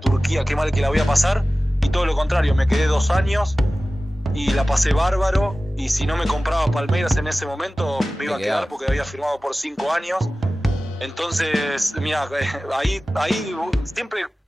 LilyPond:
<<
  \new Staff \with { instrumentName = "Upright bass" } { \clef bass \time 4/4 \key ges \lydian \tempo 4 = 68 ges,,4 ges,,4. des,4. | aes,,4 aes,,4 aes,,4. r8 | r1 | r1 | }
  \new DrumStaff \with { instrumentName = "Drums" } \drummode { \time 4/4 <bd tomfh>8. tomfh16 sn4 <bd tomfh>8. tomfh16 sn8 tomfh8 | <bd tomfh>8. tomfh16 sn8 <bd tomfh>8 <bd tomfh>8. tomfh16 sn8 toml16 tomfh16 | <bd tomfh>8. tomfh16 sn4 <bd tomfh>4 sn8 toml16 tomfh16 | <cymc bd tomfh>8. tomfh16 sn8 tomfh8 tomfh8 bd16 tomfh16 sn8 bd8 | }
>>